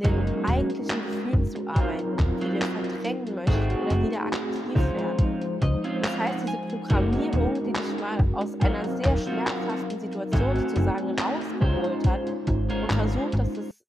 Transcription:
<<
  \new Staff \with { instrumentName = "Clean electric guitar" } { \time 4/4 \key ges \lydian \tempo 4 = 70 << { r1 | r2 r8 ees''8 f''16 ges''16 aes''8 | r1 | r1 | } \\ { <ges bes ees'>8. r4 r16 <ges c' f'>16 r8 <ges c' f'>8. r8 | <a c' ges'>8. r8. <c' des' f'>8. r8 <c' des' f'>8. r8 | <bes ees' ges'>8. r4 r16 <c' f' ges'>16 r8 <c' f' ges'>8. r8 | <c' ges' a'>8. r8. <des' f' c''>8. r8 <des' f' bes'>8. r8 | } >> }
  \new Staff \with { instrumentName = "Tine electric piano" } { \time 4/4 \key ges \lydian <aes des' ees' ges' bes'>2 <ges c' ees' f' bes'>2 | <a c' ees' ges' aes'>4. <f aes ees' c''>2~ <f aes ees' c''>8 | <aes des' ees' ges' bes'>2 <ges c' ees' bes' f''>2 | <a c' ees' ges' aes''>4. <aes des' ees' f' c''>2~ <aes des' ees' f' c''>8 | }
  \new Staff \with { instrumentName = "FM bass" } { \clef bass \time 4/4 \key ges \lydian ges,,16 r16 ees,,16 r8. ges,,16 r8. ees,,16 r4 r16 | aes,,16 r16 ges,,16 r8. des,16 r8. des,16 r4 r16 | ges,,16 r16 ees,,16 r8. ges,,16 r8. ees,,16 r4 r16 | aes,,16 r16 ges,,16 r8. des,16 r8. aes,,16 aes,,16 aes,,16 r16 aes,,16 r16 | }
  \new DrumStaff \with { instrumentName = "Drums" } \drummode { \time 4/4 <hh bd>16 hh16 hh16 hh16 <hc hh>16 hh16 bd16 hh16 <hh bd>16 hh16 <hc hh bd>16 hh16 <hc hh>16 hh16 hh16 hh16 | <hh bd>16 hh16 hh16 hh16 <hc hh>16 hh16 bd16 hh16 <hh bd>16 hh16 <hh bd>16 hh16 <hc hh>16 hh16 hh16 hh16 | <hh bd>16 hh16 hh16 hh16 <hc hh>16 hh16 bd16 hh16 <hh bd>16 hh16 <hc hh bd>16 hh16 <hc hh>16 hh16 hh16 hh16 | <hh bd>16 hh16 hh16 hh16 <hc hh>16 hh16 bd16 hh16 <hh bd>16 hh16 <hh bd>16 hh16 <hc hh>16 hh16 hh16 hh16 | }
>>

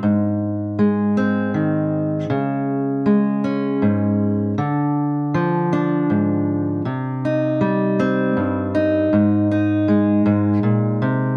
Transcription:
\new Staff \with { instrumentName = "Steel-string acoustic guitar" } { \clef bass \time 6/8 \key c \minor \tempo 4. = 53 << { r4. c'4. | r4. des'4. | r4. d'4. | r8 ees'4 c'4 ees'8 |
r8 ees'2~ ees'8 | } \\ { aes,4 aes4 ees4 | des4 aes4 aes,4 | d4 f4 aes,4 | c4 g4 g,4 |
aes,4 aes8 aes,8 bes,8 c8 | } >> }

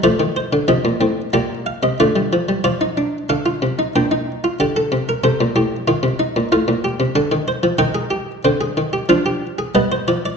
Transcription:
<<
  \new Staff \with { instrumentName = "Harpsichord" } { \time 4/4 \key f \dorian \tempo 4 = 92 << { d''8 c''8 ees''4 d''8 f''16 ees''16 d''4 | d''4 f''4 g''4 d''4 | c''2 f''2 | \key c \minor g''2 f''4 ees''8 d''8 | } \\ { f'2 g'4 f'4 | f'16 ees'16 d'8 a'16 f'8 ees'16 d'16 ees'8 f'16 g'16 a'8 bes'16 | a'8 g'8 f'8 ees'8 f'8 g'8 a'8 c''8 | bes'16 aes'16 g'8 c''16 aes'8 g'16 f'16 g'8 aes'16 b'16 c''8 d''16 | } >> }
  \new Staff \with { instrumentName = "Harpsichord" } { \clef bass \time 4/4 \key f \dorian << { a4 f8 c'8 bes4 a16 g16 f16 g16 | r1 | r1 | \key c \minor ees'4 c'4 d'4 b4 | } \\ { f16 ees8 d16 c16 bes,16 a,8 bes,8. c16 d4 | f4 d8 c8 bes,4 d8 c8 | c16 bes,16 a,8 ees16 c8 bes,16 a,16 bes,8 c16 d16 ees8 f16 | ees4 d8 ees8 f4 g8 f8 | } >> }
>>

